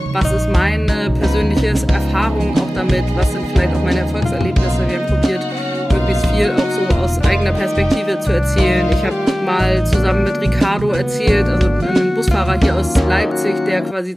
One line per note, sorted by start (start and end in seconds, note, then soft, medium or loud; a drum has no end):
0.00 0.88 C#3 medium
0.00 0.88 F#3 medium
0.00 0.89 G#3 medium
0.00 0.89 D#4 medium
0.00 0.84 C#5 loud
0.00 0.84 C#6 loud
0.06 low conga medium
0.21 0.51 A#1 medium
0.21 0.86 D#4 loud
0.21 kick medium
0.21 closed hi-hat medium
0.21 low conga medium
0.54 0.85 D#2 loud
0.54 kick medium
0.54 closed hi-hat medium
0.54 muted conga soft
0.54 high conga soft
0.88 1.20 C#3 medium
0.88 1.22 F#3 medium
0.88 1.22 G#3 medium
0.88 1.22 D#4 medium
0.88 kick medium
0.88 closed hi-hat medium
0.88 muted conga soft
1.07 1.21 B1 medium
1.07 high conga medium
1.21 1.39 C#2 loud
1.21 1.79 C#3 medium
1.21 1.80 F3 medium
1.21 1.80 B3 medium
1.21 1.80 D#4 medium
1.21 1.54 B4 medium
1.21 1.54 B5 medium
1.21 snare medium
1.21 muted conga soft
1.42 1.55 D#2 medium
1.56 1.86 C2 medium
1.56 snare medium
1.56 muted conga soft
1.73 snare medium
1.73 low conga medium
1.88 2.48 C#2 loud
1.88 3.04 C#3 medium
1.88 3.04 F3 medium
1.88 3.04 G#3 medium
1.88 4.53 B3 medium
1.88 3.05 B3 medium
1.88 3.05 D#4 medium
1.88 4.53 G#4 medium
1.88 4.53 D#5 medium
1.88 kick loud
1.88 crash medium
1.88 muted conga soft
2.22 closed hi-hat medium
2.22 muted conga soft
2.40 closed hi-hat medium
2.40 high conga medium
2.55 snare loud
2.55 closed hi-hat medium
2.55 high conga medium
2.74 muted fingered electric bass stroke soft
2.74 closed hi-hat soft
2.89 3.19 B1 medium
2.89 kick loud
2.89 closed hi-hat medium
2.89 muted conga soft
2.89 low conga medium
3.07 closed hi-hat medium
3.22 kick medium
3.22 closed hi-hat medium
3.22 muted conga soft
3.22 high conga medium
3.40 muted fingered electric bass stroke soft
3.40 closed hi-hat soft
3.55 4.37 D#2 medium
3.55 4.43 C#3 medium
3.55 4.43 F3 medium
3.55 4.43 G#3 medium
3.55 4.43 B3 medium
3.55 4.44 D#4 loud
3.55 kick medium
3.55 closed hi-hat medium
3.55 muted conga soft
3.74 closed hi-hat medium
3.74 high conga medium
3.90 snare medium
3.90 muted conga soft
4.22 4.49 F4 medium
4.22 mid tom medium
4.22 muted conga soft
4.41 floor tom medium
4.41 low conga medium
4.51 4.59 F4 medium
4.56 4.86 B1 loud
4.56 5.72 C#3 medium
4.56 5.73 F#3 medium
4.56 5.73 A#3 medium
4.56 5.73 B3 medium
4.56 5.53 D#4 loud
4.56 5.73 D#4 medium
4.56 4.83 F4 loud
4.56 4.83 F5 loud
4.56 kick loud
4.56 crash loud
4.89 5.17 D#4 medium
4.89 5.17 D#5 medium
4.89 closed hi-hat medium
5.08 5.22 C#2 medium
5.08 closed hi-hat medium
5.23 5.86 F#4 loud
5.23 5.87 F#5 loud
5.23 snare loud
5.23 closed hi-hat medium
5.41 closed hi-hat soft
5.52 5.59 C4 medium
5.57 5.93 C#4 medium
5.57 closed hi-hat medium
5.75 closed hi-hat medium
5.89 6.20 B1 medium
5.89 7.06 C#3 medium
5.89 7.06 F#3 medium
5.89 7.07 A#3 medium
5.89 7.07 B3 medium
5.89 7.07 D#4 medium
5.89 6.46 D#4 medium
5.89 6.53 F4 loud
5.89 6.53 F5 loud
5.89 kick medium
5.89 closed hi-hat medium
6.24 6.40 A#1 medium
6.24 kick medium
6.24 closed hi-hat medium
6.42 6.93 F#4 loud
6.42 closed hi-hat medium
6.57 7.06 D#4 loud
6.57 7.06 D#5 loud
6.57 snare loud
6.57 closed hi-hat medium
6.90 7.21 E1 medium
6.90 7.19 F4 loud
6.90 kick loud
6.90 closed hi-hat medium
7.08 closed hi-hat medium
7.20 8.40 D#3 medium
7.20 8.40 G3 medium
7.20 8.40 A3 medium
7.20 7.26 D4 medium
7.20 kick loud
7.20 closed hi-hat loud
7.24 7.54 F1 loud
7.24 8.28 D#4 loud
7.24 7.51 F4 loud
7.24 8.41 F4 medium
7.24 8.40 D5 medium
7.24 7.51 F5 loud
7.41 closed hi-hat soft
7.57 8.21 G4 medium
7.57 8.21 G5 loud
7.57 closed hi-hat medium
7.75 7.90 F1 medium
7.75 closed hi-hat medium
7.90 snare loud
7.90 closed hi-hat medium
8.09 closed hi-hat soft
8.25 9.07 C2 medium
8.25 8.62 D4 loud
8.25 closed hi-hat medium
8.43 closed hi-hat medium
8.57 9.74 D#3 medium
8.57 9.74 G3 medium
8.57 9.74 A3 medium
8.57 9.06 D#4 loud
8.57 9.55 F4 loud
8.57 9.75 F4 medium
8.57 9.75 D5 medium
8.57 9.56 F5 loud
8.57 kick medium
8.57 closed hi-hat medium
8.76 closed hi-hat soft
8.92 kick medium
8.92 closed hi-hat medium
9.05 9.13 A4 medium
9.11 9.61 G4 loud
9.11 closed hi-hat medium
9.27 snare loud
9.27 closed hi-hat medium
9.59 9.90 A1 loud
9.59 9.93 D#4 loud
9.59 snare soft
9.59 closed hi-hat medium
9.77 closed hi-hat medium
9.91 10.23 A#1 loud
9.91 9.99 C#3 medium
9.91 11.08 G#3 medium
9.91 11.08 A#3 medium
9.91 11.09 B3 medium
9.91 10.64 D4 loud
9.91 11.09 F#4 medium
9.91 kick loud
9.91 closed hi-hat loud
9.91 muted conga soft
9.98 11.11 D3 medium
10.11 closed hi-hat soft
10.26 closed hi-hat medium
10.26 muted conga soft
10.45 10.59 B1 loud
10.45 closed hi-hat medium
10.45 high conga medium
10.60 snare loud
10.60 closed hi-hat medium
10.60 muted conga soft
10.60 high conga medium
10.79 closed hi-hat soft
10.79 low conga medium
10.89 10.97 D4 medium
10.93 11.32 B3 medium
10.93 closed hi-hat medium
10.93 low conga medium
11.12 closed hi-hat medium
11.26 11.57 A#1 loud
11.26 12.42 D3 medium
11.26 12.42 G#3 medium
11.26 12.43 A#3 medium
11.26 12.43 B3 medium
11.26 12.43 F#4 medium
11.26 kick medium
11.26 closed hi-hat medium
11.26 high conga medium
11.30 11.80 D4 loud
11.45 closed hi-hat soft
11.61 11.77 G#1 medium
11.61 kick medium
11.61 closed hi-hat medium
11.80 12.26 F#4 loud
11.80 closed hi-hat medium
11.80 high conga medium
11.95 snare loud
11.95 closed hi-hat medium
12.27 12.58 D2 medium
12.27 13.11 F4 loud
12.27 kick medium
12.27 snare soft
12.27 open hi-hat soft
12.27 muted conga soft
12.45 closed hi-hat medium
12.45 low conga medium
12.61 12.85 D#2 loud
12.61 12.85 D#3 medium
12.61 12.85 F#3 medium
12.61 12.85 A#3 loud
12.61 12.85 C#4 medium
12.61 kick loud
12.61 snare loud
12.61 crash medium
12.69 12.89 F4 loud
12.95 13.19 D#2 loud
12.95 13.19 D#3 loud
12.95 13.19 F#3 loud
12.95 13.19 A#3 medium
12.95 13.19 C#4 loud
12.95 kick loud
12.95 snare loud
13.03 13.23 F4 loud
13.16 13.33 D#4 medium
13.31 13.80 F#4 medium
13.78 13.84 E4 medium
13.83 13.92 F4 medium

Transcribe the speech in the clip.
Was ist meine persönliche Erfahrung auch damit? Was sind vielleicht auch meine Erfolgserlebnisse? Wir haben probiert, möglichst viel auch so aus eigener Perspektive zu erzählen. Ich habe mal zusammen mit Ricardo erzählt, also einen Busfahrer hier aus Leipzig, der quasi